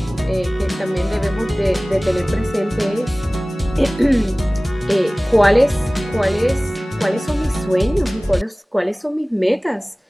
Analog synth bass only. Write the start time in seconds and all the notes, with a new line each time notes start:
0.07 A#1
0.18 B1
0.60 C#2
0.97 B1
1.13 B1
1.49 A1
1.92 A1
2.02 E1
2.18 F1
2.28 F#1
2.71 A1
3.07 F#1
3.23 F#1
3.60 E1
4.02 E1
4.12 F#1
4.28 G1
4.39 G#1
4.81 B1
5.18 G#1
5.34 G#1
5.70 F#1
6.13 F#1
6.23 E1
6.39 F1
6.49 F#1
6.91 A1
7.28 F#1
7.44 F#1
7.81 E1
8.23 E1
8.33 E1